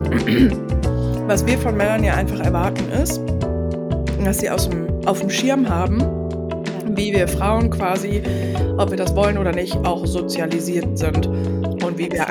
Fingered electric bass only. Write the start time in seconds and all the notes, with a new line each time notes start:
Already playing: E2
0.21 muted fingered electric bass stroke
0.39 C2
0.71 C2
0.85 B1
1.36 D#2
1.83 muted fingered electric bass stroke
2.00 C#2
2.45 B1
2.65 B2
2.79 muted fingered electric bass stroke
2.96 B1
3.29 F2
3.43 E2
3.92 C#2
4.40 muted fingered electric bass stroke
4.58 B1
5.70 F2
6.01 E2
6.99 muted fingered electric bass stroke
7.17 D2
7.31 D2
7.61 E2
8.28 G2
8.59 F#2
9.08 D#2
9.57 muted fingered electric bass stroke
9.74 C#2
10.85 G2
11.16 F#2
12.15 muted fingered electric bass stroke